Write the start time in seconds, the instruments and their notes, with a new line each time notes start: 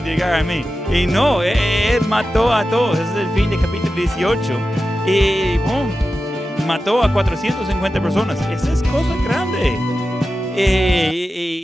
Already playing: upright bass A1, clean electric guitar D3, twelve-string acoustic guitar A3 D4 F4, accordion F4 A4 C5 A5, fiddle F5
0.00 twelve-string acoustic guitar A4
0.17 twelve-string acoustic guitar D3 A3 D4 F4 A4, snare, open hi-hat
0.40 twelve-string acoustic guitar A3 D4, clean electric guitar F4, kick, open hi-hat
0.44 twelve-string acoustic guitar F4 A4
0.53 twelve-string acoustic guitar D4 F4 A4
0.63 upright bass D3, upright piano A4, open hi-hat
0.75 twelve-string acoustic guitar D4 F4 A4
0.84 upright bass F1, twelve-string acoustic guitar A3 D4, clean electric guitar F4, upright piano G4, open hi-hat
0.89 twelve-string acoustic guitar F4 A4
0.99 twelve-string acoustic guitar D4 F4 A4
1.08 upright bass G1, twelve-string acoustic guitar D3 A3 D4 F4 A4, upright piano F4, snare, open hi-hat
1.31 upright bass A1, twelve-string acoustic guitar A3 D4 F4 A4, open hi-hat
1.54 upright bass A1, twelve-string acoustic guitar A2 E3 A3 C4 E4 A4, accordion E4, fiddle C6, kick, crash
1.77 upright bass E2, twelve-string acoustic guitar A3 C4 E4 A4, open hi-hat
1.89 kick
2.00 twelve-string acoustic guitar A2 E3 A3 C4 E4 A4, snare, open hi-hat
2.24 twelve-string acoustic guitar A3 C4 E4 A4, fiddle G5, open hi-hat
2.34 twelve-string acoustic guitar A3 C4 E4 A4, kick
2.46 upright bass A2, fiddle A5, open hi-hat
2.58 twelve-string acoustic guitar A3 C4 E4 A4
2.70 twelve-string acoustic guitar A3 C4 E4 A4, open hi-hat
2.80 twelve-string acoustic guitar A3 C4 E4 A4
2.93 twelve-string acoustic guitar A2 E3 A3 C4 E4 A4, fiddle A5, snare, open hi-hat
3.14 twelve-string acoustic guitar A3 C4 E4 A4, open hi-hat
3.36 upright bass A1, twelve-string acoustic guitar A2 E3 A3 C4 E4 A4, fiddle C6, kick, open hi-hat
3.57 upright bass E2, twelve-string acoustic guitar A3 C4 E4 A4, kick, open hi-hat
3.62 clean electric guitar A3
3.81 twelve-string acoustic guitar A2 E3 A3 C4 E4 A4, snare, open hi-hat
4.03 twelve-string acoustic guitar A3 C4 E4 A4, kick, open hi-hat
4.08 fiddle G5
4.16 twelve-string acoustic guitar A3 C4 E4 A4
4.29 upright bass A2, fiddle A5, open hi-hat
4.38 twelve-string acoustic guitar A3 C4 E4 A4, snare
4.50 twelve-string acoustic guitar A3 C4 E4 A4, open hi-hat
4.60 twelve-string acoustic guitar A3 C4 E4 A4
4.72 twelve-string acoustic guitar A2 E3 A3 C4 E4 A4, open hi-hat
4.77 fiddle A5, snare
4.96 twelve-string acoustic guitar A3 C4 E4 A4, open hi-hat
5.19 upright bass D2, twelve-string acoustic guitar D3 A3 D4 F4 A4, accordion F4 A4 D5 A5, fiddle A5, kick, open hi-hat
5.42 upright bass A1, twelve-string acoustic guitar A3 D4 F4 A4, open hi-hat
5.55 kick
5.66 twelve-string acoustic guitar D3 A3 D4 F4 A4, snare, open hi-hat
5.88 twelve-string acoustic guitar A3 D4 F4 A4, fiddle D5, open hi-hat
6.00 twelve-string acoustic guitar D4 F4 A4, kick
6.13 upright bass D3, open hi-hat
6.22 twelve-string acoustic guitar D4 F4 A4, snare
6.33 twelve-string acoustic guitar A3 D4 F4 A4, open hi-hat
6.45 twelve-string acoustic guitar D4 F4 A4
6.56 twelve-string acoustic guitar D3 A3 D4 F4 A4, fiddle F5, snare, open hi-hat
6.79 twelve-string acoustic guitar A3 D4 F4 A4, fiddle G5, open hi-hat
7.00 upright bass G1, twelve-string acoustic guitar G3 B3 D4 G4 A4, accordion G4 B4, fiddle A5, kick, open hi-hat
7.22 upright bass D2, twelve-string acoustic guitar B3 D4 G4 A4, kick, open hi-hat
7.28 clean electric guitar B3
7.47 twelve-string acoustic guitar G3 B3 D4 G4 A4, snare, open hi-hat
7.68 twelve-string acoustic guitar B3 D4 G4 A4, upright piano G#5 A5, kick, open hi-hat
7.75 clean electric guitar B3
7.81 twelve-string acoustic guitar D4 G4 A4
7.94 upright bass G2, upright piano G#5, high tom
8.04 twelve-string acoustic guitar D4 G4 A4
8.15 upright bass G1, twelve-string acoustic guitar B3 D4 G4 A4, upright piano G5, snare
8.20 clean electric guitar B3
8.26 twelve-string acoustic guitar D4 G4 A4, snare
8.38 upright bass A1, twelve-string acoustic guitar G3 B3 D4 G4 A4, upright piano F#5 G5, snare
8.61 upright bass B1, twelve-string acoustic guitar B3 D4 G4 A4, snare
8.73 floor tom
8.83 upright bass B1, twelve-string acoustic guitar B2 F#3 B3 D4 F#4 B4, accordion F#4 B4 D5 B5, fiddle B5, kick, crash
9.07 upright bass F#2, twelve-string acoustic guitar B3 D4 F#4 B4, open hi-hat
9.19 kick
9.29 twelve-string acoustic guitar B2 F#3 B3 D4 F#4 B4, snare, open hi-hat
9.52 twelve-string acoustic guitar B3 D4 F#4 B4, open hi-hat
9.63 twelve-string acoustic guitar B3 D4 F#4 B4, kick
9.75 upright bass B2, open hi-hat
9.87 twelve-string acoustic guitar B3 D4 F#4 B4, snare
9.97 twelve-string acoustic guitar B3 D4 F#4 B4, open hi-hat
10.10 twelve-string acoustic guitar B3 D4 F#4 B4
10.21 twelve-string acoustic guitar B2 F#3 B3 D4 F#4 B4, fiddle E5, snare, open hi-hat
10.43 twelve-string acoustic guitar B3 D4 F#4 B4, open hi-hat
10.65 upright bass B1, twelve-string acoustic guitar B2 F#3 B3 D4 F#4 B4, fiddle F#5, kick, open hi-hat
10.88 upright bass F#2, twelve-string acoustic guitar B3 D4 F#4 B4, kick, open hi-hat
10.92 clean electric guitar B3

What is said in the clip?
llegar a mí. Y no, e- e- él mató a todos. Ese es el fin de capítulo 18. Y boom, mató a 450 personas. Esa es cosa grande. Eh,